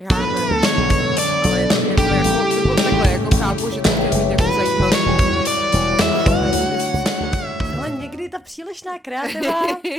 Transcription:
0.10 B1 D3 F#3 B3 D4 A4 B4, kick, closed hi-hat
0.37 closed hi-hat
0.51 D2
0.55 A4
0.63 C#5, snare, clap, closed hi-hat
0.78 B1
0.90 B2, kick, closed hi-hat
1.17 D5, closed hi-hat
1.44 B1 F#3 B3 D4 A4, closed hi-hat
1.70 B2, snare, clap, closed hi-hat
1.97 B1 F#3 B3 D4 G4 A4, kick, closed hi-hat
2.11 G1
2.24 A1 C#3 G3 A3 C4 E4 G4 A4, closed hi-hat
2.51 closed hi-hat
2.65 G1
2.78 snare, clap, closed hi-hat
2.92 A1
3.04 A2, kick, closed hi-hat
3.31 A1, kick, closed hi-hat
3.58 closed hi-hat
3.72 G4 C#5
3.85 A1 B4 E5, snare, clap, closed hi-hat
3.99 C#5 G5
4.12 F#1 B4 E5, closed hi-hat
4.26 G4 C#5
4.38 E1 E3 G3 E4 F#4 B4, kick, closed hi-hat
4.66 closed hi-hat
4.79 F#1
4.92 C#5, snare, clap, closed hi-hat
5.06 E1
5.19 E2, kick, closed hi-hat
5.45 D5, closed hi-hat
5.72 E1 G3 E4 F#4 C#5, closed hi-hat
5.99 E2 E5, snare, clap, closed hi-hat
6.26 G1 G3 E4 F#4 B4 F#5, kick, closed hi-hat
6.40 C#2
6.53 D2 D3 A3 D4 E4 C#5, closed hi-hat
6.60 F#4
6.80 closed hi-hat
6.94 C#2
7.06 snare, clap, closed hi-hat
7.20 D2
7.33 D3, kick, closed hi-hat
7.48 E5
7.60 D2, kick, high tom
7.73 D2, high tom
7.87 A3 D4 F#4 C#5, mid tom
8.00 E2, mid tom
8.13 F#5, clap, mid tom
8.27 D2, mid tom
8.40 D3 A3 D4 F#4 C#5 B5, floor tom
8.54 floor tom

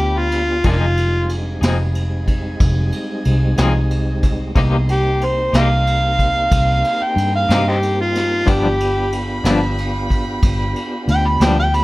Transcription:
Already playing: D2 B3 D4 F4 G4 F5 G5 B5
0.19 F4
0.31 snare, ride
0.64 F1 F3 G3 G#3 C4 D#4 G#4 D#5 G#5, kick, ride
0.68 A#3 D4 F4
0.97 ride
1.29 ride
1.61 F1 F3 C4 D#4 G#4, snare, ride
1.95 ride
2.28 kick, ride
2.60 F1, kick, ride
2.92 ride
3.25 C2, ride
3.57 C2 F3 C4 D#4 G#4, snare, ride
3.90 ride
4.23 kick, snare, ride
4.55 C2 C3 A#3 B3 D#4 E4 G4 G#4 A#5 C6, kick, ride
4.87 A#3 C4 D#4 G4, ride
4.92 G4
5.21 C5, ride
5.53 C2 C3 A#3 D#4 G4 F5, snare, ride
5.87 ride
6.19 kick, ride
6.51 C2, kick, ride
6.84 ride
7.03 G5
7.16 G2, ride
7.36 F5
7.49 G2 C3 A#3 D#4 G4, snare, ride
7.68 C4 D#4 G4
7.83 ride
8.01 F4
8.15 snare, ride
8.46 G1 G2 F3 B3 D4 F4 F5 G5 B5, kick, ride
8.50 D4 G4
8.80 ride
9.12 ride
9.44 G1 G2 F3 B3 D4, snare, ride
9.78 ride
10.10 kick, ride
10.42 G1, kick, ride
10.76 ride
11.08 D2 G5, ride
11.27 B5
11.40 D2 G2 F3 B3 D4 G5, snare, ride
11.59 G5
11.74 B5, ride

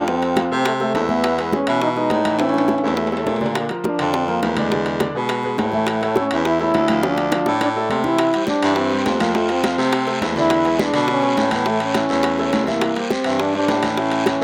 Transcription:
Already playing: F2
0.07 F3 C4 F4 F5, high bongo, high conga
0.22 high bongo, high conga, high timbale
0.36 F3 F4 F5, high bongo, high conga, high timbale, low timbale
0.51 C3 A3 A4 C5, high conga
0.65 A3, high bongo, high conga, high timbale
0.80 A3 A4 C5, high bongo, high conga
0.94 E2, high bongo, low bongo, high conga, high timbale, low timbale
1.09 E3 B3 E4 E5, high bongo, high conga
1.24 high bongo, high conga, high timbale
1.38 G#3 G#4 B4, high bongo, high conga, high timbale
1.52 G#3 C#4 G#4 B4, high bongo, high conga, low timbale
1.67 B2 E3 E4 E5, high timbale
1.82 D#4, high bongo, high conga
1.96 G#3 D#4 G#4 B4, high bongo, high conga
2.10 A2, high bongo, low bongo, high conga, high timbale, low timbale
2.25 E3 E4 E5, high bongo, high conga, high timbale
2.39 E3 C#4 E4 E5, high bongo, high conga, high timbale
2.49 high timbale
2.54 high bongo, high conga
2.58 high timbale
2.68 E3 E4 E5, high bongo, high conga, high timbale
2.78 high timbale
2.83 E2 A3 A4 C#5, high conga
2.88 low timbale
2.97 A3, high bongo, high conga
3.07 low timbale
3.12 A3 A4 C#5, high bongo, high conga
3.17 low timbale
3.26 A#2, high bongo, low bongo, high conga, low timbale
3.36 low timbale
3.41 D3 A#3 D4 D5, high bongo, high conga
3.46 low timbale
3.55 high bongo, high conga, high timbale
3.69 F3 F4 A#4, high bongo, high conga, high timbale
3.84 F3 D4 F4 A#4, high bongo, high conga, low timbale
3.99 F2 D3 D4 D5, high timbale
4.13 C4, high bongo, high conga
4.28 F3 A#3 F4 A#4, high bongo, high conga
4.42 E2, high bongo, low bongo, high conga, high timbale, low timbale
4.57 D3 G#3 D4 D5, high bongo, high conga, high timbale
4.71 D3 D4 D5, high bongo, high conga
4.86 high bongo, high conga, high timbale
5.00 D3 D4 D5, high bongo, high conga, high timbale, low timbale
5.15 B2 G#3 G#4 B4, high conga
5.29 high bongo, high conga, high timbale
5.43 G#3 G#4 B4, high bongo, high conga
5.58 A2, high bongo, low bongo, high conga, high timbale, low timbale
5.72 E3 A3 E4 E5, high bongo, high conga
5.87 high bongo, high conga, high timbale
6.01 A3 A4 C#5, high bongo, high conga, high timbale
6.16 A3 C#4 A4 C#5, high bongo, high conga, low timbale
6.31 E2 E3 E4 E5, high timbale
6.45 E4, high bongo, high conga
6.59 A3 E4 A4 C#5, high bongo, high conga
6.74 D2, high bongo, low bongo, high conga, high timbale, low timbale
6.88 F3 F4 F5, high bongo, high conga, high timbale
7.03 F3 D4 F4 F5, high bongo, high conga
7.17 high bongo, high conga, high timbale
7.32 F3 F4 F5, low bongo, high conga, high timbale, low timbale
7.46 A2 A3 A4 D5, high bongo, high conga
7.61 D4, low bongo, high conga, high timbale
7.75 A3 A4 D5, high conga
7.90 C3, high conga, high timbale, low timbale
8.04 E3 E4 E5, low bongo, high conga
8.18 high bongo, high conga, high timbale, long guiro
8.33 G3 G4 C5, high bongo, high conga, high timbale
8.47 G3 D4 G4 C5, high bongo, high conga, low timbale, short guiro
8.62 G2 E3 E4 E5, high timbale, short guiro
8.76 C4, high bongo, high conga, long guiro
8.91 G3 G4 C5, high bongo, high conga
9.06 F2, high bongo, low bongo, high conga, high timbale, low timbale, short guiro
9.20 F3 A#3 F4 F5, high bongo, high conga, high timbale, short guiro
9.35 F3 A3 F4 F5, high bongo, high conga, long guiro
9.49 C4, high bongo, high conga, high timbale
9.64 F3 F4 F5, high bongo, high conga, high timbale, low timbale, short guiro
9.78 C3 A3 A4 C5, high conga, short guiro
9.92 high bongo, high conga, high timbale, long guiro
10.07 A3 A4 C5, high bongo, high conga
10.21 E2, high bongo, low bongo, high conga, high timbale, low timbale, short guiro
10.36 D3 D4 E4 D5, high bongo, high conga, short guiro
10.50 high bongo, high conga, high timbale, long guiro
10.64 G#3 G#4 B4, high bongo, high conga, high timbale
10.79 G#3 D4 G#4 B4, high bongo, high conga, low timbale, short guiro
10.93 B2 D3 D4 D5, high timbale, short guiro
11.08 C#4, high bongo, high conga, long guiro
11.22 G#3 G#4 B4, high bongo, high conga
11.37 A2, high bongo, low bongo, high conga, high timbale, low timbale, short guiro
11.51 E3 B3 E4 E5, high bongo, high conga, high timbale, short guiro
11.66 E3 A3 E4 E5, high bongo, high conga, long guiro
11.80 C#4, high bongo, high conga, high timbale
11.94 E3 E4 E5, high bongo, high conga, high timbale, low timbale, short guiro
12.09 E2 A3 A4 C#5, high conga, short guiro
12.23 high bongo, high conga, high timbale, long guiro
12.38 A3 A4 C#5, high bongo, high conga
12.53 C2, high bongo, low bongo, high conga, high timbale, low timbale, short guiro
12.67 E3 A#3 E4 E5, high bongo, high conga, short guiro
12.81 high bongo, high conga, high timbale, long guiro
12.96 G3 G4 C5, high bongo, high conga, high timbale
13.10 G3 C4 G4 C5, high bongo, high conga, low timbale, short guiro
13.24 G2 E3 E4 E5, high timbale, short guiro
13.40 D4, high bongo, high conga, long guiro
13.54 G3 D4 G4 C5, high bongo, high conga
13.68 A2, high bongo, low bongo, high conga, high timbale, low timbale, short guiro
13.83 E3 E4 E5, high bongo, high conga, high timbale, short guiro
13.91 D4
13.97 E3 C#4 E4 E5, high bongo, high conga, long guiro
14.11 high bongo, high conga, high timbale
14.26 E3 E4 E5, high bongo, high conga, high timbale, low timbale, short guiro

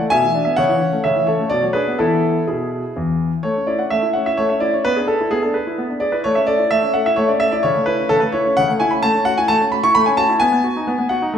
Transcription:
0.00 A3
0.10 B2 E5 G#5
0.23 E3
0.35 D4
0.45 B3 E5
0.56 C#3 C#5 F#5
0.69 E3
0.80 C#4
0.93 A3
1.04 C#3 C#5 E5
1.16 E3
1.27 C#4 A4 C#5
1.39 A3
1.50 B2 D5
1.61 F#3 C#5
1.73 D4 G#4 B4
1.88 B3
1.99 E3 B3 E4 A4
2.47 B2 E4 G#4
2.96 E2
3.43 A3 C#5
3.56 C#4
3.67 E4 D5
3.79 C#4 F#5
3.90 A3 E5
4.03 E4
4.13 C#4 F#5
4.26 E4 E5
4.37 A3 C#5
4.49 C#4 E5
4.60 E4 D5
4.74 C#4 C#5
4.85 B3 B4
4.96 D4 G#4
5.07 G#4 A4
5.21 E4
5.31 B3 G#4
5.42 D4 A4
5.54 G#4 B4
5.67 E4
5.78 B3
5.90 D4
6.00 G#4 D5
6.12 E4 B4
6.24 A3 C#5
6.35 C#4 E5
6.47 A4 D5
6.59 E4
6.71 A3 E5
6.82 C#4
6.94 A4 F#5
7.06 E4 E5
7.16 A3 C#5
7.28 C#4 D5
7.40 A4 E5
7.52 E4 D5
7.63 C#3 C#5
7.76 A3
7.86 E4 B4
7.99 C#4
8.09 C#3 A4
8.20 A3 B4
8.32 E4 C#5
8.46 C#4
8.57 C#3 F#5
8.69 A3
8.80 E4 G#5
8.91 C#4 B5
9.03 A3 A5
9.15 C#4
9.25 F#4 F#5
9.38 E4 G#5
9.48 A3 A5
9.61 C#4
9.72 F#4 B5
9.84 E4 C#6
9.95 A3 B5
10.06 C#4 G#5
10.17 F#4 A5
10.30 E4
10.40 B3 G#5
10.52 B3
10.64 F#4
10.76 D#4
10.87 B3
10.99 B3
11.09 F#4 F#5
11.22 D#4
11.34 A3

